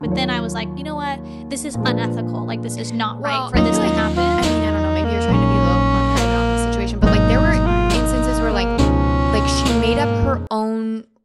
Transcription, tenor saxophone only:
X:1
M:4/4
L:1/16
Q:"Swing" 1/4=69
K:Ebm
V:1 name="Tenor saxophone"
z16 | E2 F2 E2 B,2 D4 B,3 z | E2 F2 E2 B,2 D4 B,3 z |]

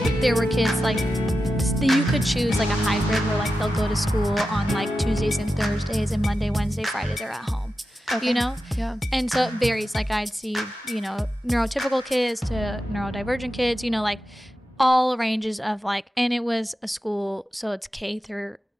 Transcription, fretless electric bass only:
X:1
M:4/4
L:1/16
Q:"Swing 16ths" 1/4=97
K:F#dor
V:1 name="Fretless electric bass" clef=bass
B,,,3 B,,,3 B,,,3 B,,,3 z B,,,3 | G,,,3 G,,,3 G,,,3 G,,,3 z G,,, z2 | F,,,3 F,,,3 F,,,3 F,,,3 z F,,, z2 | z16 |
z16 | z16 |]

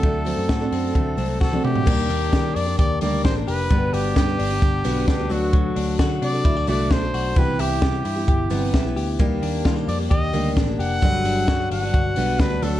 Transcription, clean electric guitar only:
X:1
M:4/4
L:1/16
Q:1/4=131
K:G
V:1 name="Clean electric guitar"
[A,CF]2 C2 F2 C2 A,2 C2 F2 A,2 | _B,2 D2 G2 D2 G2 B,2 D2 G2 | B,2 D4 D4 B,2 D2 F,2 | F,2 D2 F2 D2 E F A,2 D2 F2 |
E,2 E2 G2 E2 G2 B,2 E2 G2 | _B,2 D2 =F G3 G2 B,2 D2 G2 | F,2 D2 F2 D2 F2 B,2 D2 F,2 |]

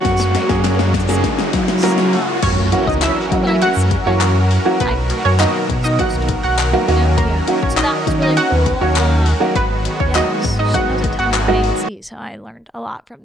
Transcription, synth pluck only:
X:1
M:4/4
L:1/16
Q:1/4=101
K:F#mix
V:1 name="Synth pluck"
z16 | [Cc] z2 [Dd] [Ee] z2 [Ee] [Ff] z2 [Cc] z4 | [B,B] z2 [Cc] [Dd] z2 [Dd] [Ff] z2 [Ff] z4 | [A,A] z2 [Cc] [Dd] z2 [Dd] [Ff] z2 [Cc] z4 |
[B,B] z2 [Cc] [Dd] z2 [Dd] [Ff] z2 [Ff] z4 |]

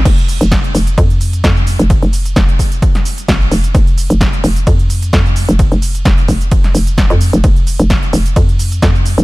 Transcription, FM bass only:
X:1
M:4/4
L:1/16
Q:"Swing 16ths" 1/4=130
K:Fm
V:1 name="FM bass" clef=bass
F,,,3 F,,,3 F,,,2 F,,4 F,,3 F,,,- | F,,, F,,,3 F,,,2 z6 A,,,2 F,,,2 | F,,,3 F,,,3 F,,,2 F,,4 F,,3 F,,,- | F,,, F,,,3 F,,,2 F,,,4 F,,,3 F,,2 F,,, |
F,,,3 F,,,3 F,,,2 F,,4 F,,3 F,,, |]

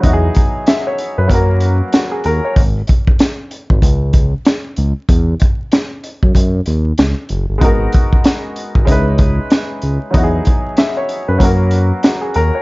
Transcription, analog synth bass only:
X:1
M:4/4
L:1/16
Q:"Swing 16ths" 1/4=95
K:Elyd
V:1 name="Analog synth bass" clef=bass
E,,2 z4 z F,, F,,4 z2 D,, z | G,,,2 z4 z G,,, C,,4 z2 C,, z | E,,2 z4 z F,, F,,2 D,,2 C,, z F,,, =G,,, | G,,,2 z4 z G,,, C,,4 z2 C,, z |
E,,2 z4 z F,, F,,4 z2 D,, z |]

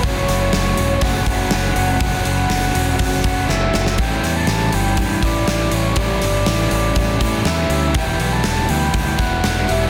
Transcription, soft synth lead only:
X:1
M:4/4
L:1/16
Q:1/4=121
K:Amix
V:1 name="Soft synth lead"
c3 c4- c f8- | f12 e4 | g3 a3 g4 d4 c2 | d12 e4 |
g3 a3 g4 f4 e2 |]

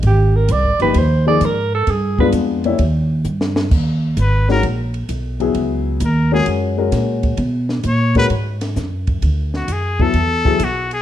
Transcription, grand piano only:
X:1
M:4/4
L:1/8
Q:"Swing" 1/4=131
K:Eb
V:1 name="Grand piano"
z3 [F,B,EG] z [F,B,EA] z2 | z [A,=B,DF]2 [G,_B,_D=E] z4 | [K:G#m] z3 [D,G,CF] z3 [F,B,EG]- | [F,B,EG]2 z [G,CFA]2 [G,CFA]3 |
z3 [G,CFA] z4 | z3 [F,B,E=A] z [F,B,EG] z2 |]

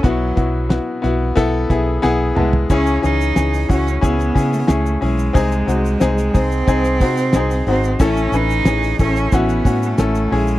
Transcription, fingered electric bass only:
X:1
M:4/4
L:1/16
Q:1/4=90
K:Bmix
V:1 name="Fingered electric bass" clef=bass
B,,,2 B,,,3 z B,,,2 B,,,2 B,,,2 B,,,2 ^B,,,2 | C,,2 C,,2 C,,2 C,,2 C,,2 C,2 C,,2 B,,,2 | ^B,,,2 B,,,2 B,,,2 B,,,2 B,,,2 ^B,,2 B,,,2 G,,,2 | A,,,2 A,,,2 A,,,2 A,,,2 A,,,2 A,,2 A,,,2 ^A,,,2 |]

